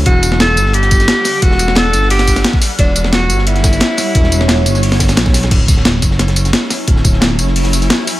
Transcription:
<<
  \new Staff \with { instrumentName = "Tenor saxophone" } { \time 4/4 \key d \major \tempo 4 = 176 fis'4 a'4 g'2 | fis'4 a'4 g'4 r4 | d'4 fis'4 e'2~ | e'2. r4 |
r1 | r1 | }
  \new Staff \with { instrumentName = "Ambient pad" } { \time 4/4 \key d \major << { <g fis''>1~ | <g fis''>1~ | <g fis''>1~ | <g fis''>1 |
<fis e'>1~ | <fis e'>1 | } \\ { d1~ | d1 | cis''1~ | cis''1 |
cis'1~ | cis'1 | } >> }
  \new Staff \with { instrumentName = "Analog synth bass" } { \clef bass \time 4/4 \key d \major e,,4. g,,4. r4 | e,,4. g,,4. r4 | e,,4. g,,4. r4 | e,,4. g,,4. b,,8. b,,16 |
d,,4. fis,,4. r4 | d,,4. fis,,4. r4 | }
  \new DrumStaff \with { instrumentName = "Drums" } \drummode { \time 4/4 <hh bd cymr>8 <hh cymr tamb>16 sn16 <hh cymr sn>8 <hh cymr tamb>16 sn16 <hh cymr>16 <hh sn>16 <hh bd cymr tamb>16 <hh sn tamb>16 <hh cymr sn>16 sn16 <hho cymr sn tamb>8 | <hh bd cymr>16 sn16 <hh cymr tamb>16 sn16 <hh cymr sn>16 cymr16 <hh cymr tamb>16 sn16 <hh hho>16 <hh sn>16 <hh bd cymr tamb>16 <hh sn tamb>16 <hh cymr sn>16 <bd sn>16 <hho cymr sn tamb>8 | <hh bd cymr>8 <hh cymr tamb>16 sn16 <hh cymr sn>8 <hh cymr tamb>16 sn16 <hh cymr>16 <hh sn>16 <hh bd cymr sn tamb>16 <hh sn tamb>16 <hh cymr sn>16 sn16 <hho cymr sn tamb>8 | <hh bd cymr>16 sn16 <hh cymr tamb>16 sn16 <hh cymr sn>16 cymr16 <hh cymr tamb>16 <sn tamb>16 <hh hho>16 <hh sn>16 <hh bd cymr sn tamb>16 <hh cymr sn tamb>16 <hh cymr sn>16 <bd cymr sn>16 <hho cymr sn tamb>16 <hh cymr sn>16 |
<cymc hh bd cymr>8 <hh bd cymr tamb>16 sn16 <hh cymr sn>8 <hh bd cymr tamb>16 sn16 <hh cymr sn>16 <hh sn>16 <hh cymr tamb>16 <hh sn tamb>16 <hh cymr sn>16 sn16 <hho cymr sn tamb>8 | <hh bd cymr>16 sn16 <hh bd cymr tamb>16 sn16 <hh cymr sn>16 cymr16 <hh cymr tamb>16 sn16 <hh hho>16 <hh sn>16 <hh cymr tamb>16 <hh sn tamb>16 <hh cymr sn>16 sn16 <hho cymr sn tamb>8 | }
>>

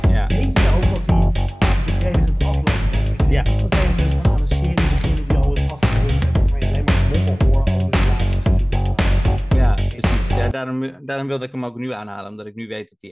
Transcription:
<<
  \new Staff \with { instrumentName = "Fingered electric bass" } { \clef bass \time 4/4 \key cis \minor \tempo 4 = 114 fis,8 fis,,8 fis,,8 fis,,8 fis,,8 fis,,8 fis,,8 fis,,8 | cis,8 cis,8 gis,,8 gis,,8 cis,8 gis,,8 cis,8 cis,8 | gis,,8 cis,8 cis,8 cis,8 cis,8 cis,8 gis,,8 cis,8 | fis,,8 fis,,8 fis,8 fis,8 fis,,8 fis,8 fis,,8 fis,,8 |
fis,8 fis,,8 fis,,8 fis,,8 fis,,8 fis,,8 fis,,8 fis,,8 | }
  \new DrumStaff \with { instrumentName = "Drums" } \drummode { \time 4/4 <hh bd>16 hh16 hho16 hh16 <hh bd sn>16 hho16 <hho bd>16 hh16 <hh bd>16 hh16 hho16 hh16 <hh bd sn>16 hh16 hho16 hh16 | <hh bd>16 hh16 hho16 hh16 <hh bd sn>16 hh16 hho16 hh16 <hh bd>16 hh16 hho16 hh16 <hh bd sn>16 hh16 hho16 hh16 | <hh bd>16 hh16 hho16 hh16 <hh bd sn>16 hho16 <hho bd>16 hh16 <hh bd>16 hh16 hho16 hh16 <hh bd sn tommh>16 <hh tommh>16 hho16 <hh toml>16 | <hh bd>16 hh16 hho16 hh16 <hh bd sn>16 hh16 hho16 hh16 <hh bd>16 hh16 hho16 hh16 <hh bd sn>16 hh16 hho16 hh16 |
<hh bd>16 hh16 hho16 hh16 <hh bd sn>16 hho16 <hho bd>16 hh16 <hh bd>16 hh16 hho16 hh16 <hh bd sn>16 hh16 hho16 hh16 | }
>>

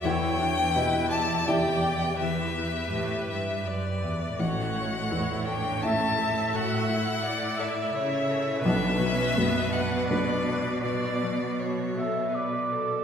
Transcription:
<<
  \new Staff \with { instrumentName = "Violin" } { \time 3/4 \key b \minor \tempo 4 = 83 g''4. a''8 g''4 | e''4. e''8 d''4 | fis''4. g''8 a''4 | fis''4. d''8 cis''4 |
e''4. fis''8 d''4 | d''4 cis''4 r4 | }
  \new Staff \with { instrumentName = "Oboe" } { \time 3/4 \key b \minor r2. | r2. | r2. | r2. |
r2. | r4. e''8 d''4 | }
  \new Staff \with { instrumentName = "Harp" } { \time 3/4 \key b \minor <e d'' e''>8 e'8 g'8 e''8 d'''8 e''8 | e8 e'8 g'8 e''8 d'''8 e''8 | a,8 a8 cis'''8 a'8 e''8 a'8 | a,8 a4 a'8 e''8 a'8 |
b,8 fis8 b'8 fis'4 fis'8 | b,8 fis4 fis'4 fis'8 | }
  \new Staff \with { instrumentName = "Viola section" } { \time 3/4 \key b \minor << { cis''4 b'8 d''4. | b'2~ b'8 r8 | cis''4 cis''4 e''4~ | e''4 d''8 e''8 e''4 |
b'2. | d''4 fis'8 a'8 b'8 a'8 | } \\ { e'8 d'8 e'4 g'4 | g'2~ g'8 r8 | fis'4 e'8 d'8 cis'8 e'8 | fis'8 e'2~ e'8 |
d'8 cis'8 b8 d'4. | fis'4 r2 | } >> }
  \new Staff \with { instrumentName = "Felt piano" } { \time 3/4 \key b \minor e,4 b,4 <e' g' d''>4~ | <e' g' d''>2. | a,,4 e,4 <a e' e''>4~ | <a e' e''>2. |
b,,4 fis,4 <fis d' b'>4~ | <fis d' b'>2. | }
  \new Staff \with { instrumentName = "Cello section" } { \clef bass \time 3/4 \key b \minor e,2.~ | e,4 a,8 g,8 fis,8 e,8 | a,2.~ | a,2 cis4 |
b,2.~ | b,2~ b,8 r8 | }
>>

